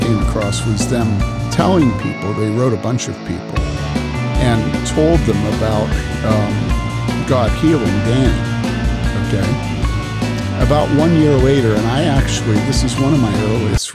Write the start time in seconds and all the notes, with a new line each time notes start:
0.01 A1 A2 D3 A3 D4 F#4 D5, snare, closed hi-hat, tambourine
0.21 A#1 A#2 F3 A#3 D4 F4, kick, closed hi-hat
0.41 A#1 A#2 F3 A#3 D4 F4 F5, closed hi-hat
0.60 A#1 A#3 D4 F4, closed hi-hat
0.80 A#1 F3 A#3 D4 F4 E5, snare, closed hi-hat, tambourine
0.99 G2 A#3 D4 F4, closed hi-hat
1.19 A#1 D5, kick, closed hi-hat
1.39 A#1 A#3 D4 F4, closed hi-hat
1.52 A#4
1.59 G1 A#2 F3 A#3 D4 F4, snare, closed hi-hat, tambourine
1.79 G#1 C5, closed hi-hat
2.00 A2 E3 A3 C#4 E4 C#5
2.18 A3 C#4 E4
2.38 E3 A3 C#4 E4
2.57 A3 C#4 E4
2.98 A3 C#4 E4
3.16 A2 E3 A3 C#4 E4
3.56 D2 D3 A3 D4 F#4, kick, crash
3.75 D2 A3 D4 F#4, closed hi-hat
3.94 D2 D3 A3 D4 E4 F#4, snare, closed hi-hat, tambourine
4.14 B2 A3 D4 F#4, closed hi-hat
4.34 D2 D3 A3 D4 F#4, kick, closed hi-hat
4.54 D2 A3 D4 F#4, closed hi-hat
4.74 B1 D3 A3 D4 F#4, snare, closed hi-hat, tambourine
4.94 D2 A3 D4 F#4, closed hi-hat
5.13 D2 D3 A3 B3 D4 F#4, kick, closed hi-hat
5.32 A3 D4 F#4, closed hi-hat
5.43 snare
5.52 D2 D3 A3 D4 F#4, snare, closed hi-hat, tambourine
5.71 D2 A3 D4 F#4, closed hi-hat
5.91 D2 D3 A3 B3 D4 F#4, kick, closed hi-hat
6.10 D2 A3 D4 F#4, closed hi-hat
6.28 A1 D3 A3 D4 F#4, snare, closed hi-hat, tambourine
6.49 A3 D4 F#4, closed hi-hat
6.60 snare
6.68 A#1 A#2 F3 A#3 D4 F4, kick, closed hi-hat
6.88 A#1 A#3 D4 F4, closed hi-hat
7.07 A#1 F3 A#3 D4 F4, snare, closed hi-hat, tambourine
7.11 E4
7.28 G2 A#3 D4 F4, closed hi-hat
7.47 A#1 A#2 F3 A#3 D4 F4, kick, closed hi-hat
7.66 A#1 A#3 D4 F4, closed hi-hat
7.84 G1 A#2 F3 A#3 D4 F4, snare, closed hi-hat, tambourine
8.05 A#1 A#3 D4 F4, closed hi-hat
8.25 A#1 A#2 F3 A#3 D4 F4, kick, closed hi-hat
8.29 A#3
8.45 A#3 D4 F4, closed hi-hat
8.64 F3 A3 A#3 D4 F4, snare, closed hi-hat, tambourine
8.68 A#1
8.84 A#1 A#3 D4 F4, kick, closed hi-hat
9.02 A#1 A#2 F3 A#3 D4 F4, kick, closed hi-hat
9.06 A#3
9.23 A#1 A#3 D4 F4, closed hi-hat
9.43 G#1 A#2 F3 A#3 D4 F4, snare, closed hi-hat, tambourine
9.61 A#3 D4 F4, closed hi-hat
9.83 A1 A2 D3 A3 D4 F#4, kick, closed hi-hat
10.01 A1 A3 D4 F#4, closed hi-hat
10.21 A1 D3 A3 D4 E4 F#4, snare, closed hi-hat, tambourine
10.40 G2 A3 D4 F#4, closed hi-hat
10.59 A1 A2 D3 A3 D4 F#4, kick, closed hi-hat
10.79 A1 A3 D4 F#4, closed hi-hat
10.99 G1 A2 D3 A3 D4 F#4, snare, closed hi-hat, tambourine
11.19 A1 A3 D4 F#4, closed hi-hat
11.29 snare
11.38 A1 A2 D3 A3 B3 D4 F#4, kick, closed hi-hat
11.58 A3 D4 F#4, closed hi-hat
11.77 A1 D3 A3 D4 F#4, snare, closed hi-hat, tambourine
11.81 A3
11.97 A1 A3 D4 F#4, closed hi-hat
12.16 A1 A2 D3 A3 B3 D4 F#4, kick, closed hi-hat
12.35 A1 A3 D4 F#4, closed hi-hat
12.55 A1 A2 D3 A3 D4 F#4, snare, closed hi-hat, tambourine
12.75 A#1 A#2 F3 A#3 D4 F4, kick, closed hi-hat
12.95 A#1 A#2 F3 A#3 D4 F4, closed hi-hat
13.14 A#1 A#3 D4 F4, closed hi-hat
13.34 A#1 F3 A#3 D4 F4, snare, closed hi-hat, tambourine
13.39 E4
13.55 G2 A#3 D4 F4, closed hi-hat
13.74 A#2, closed hi-hat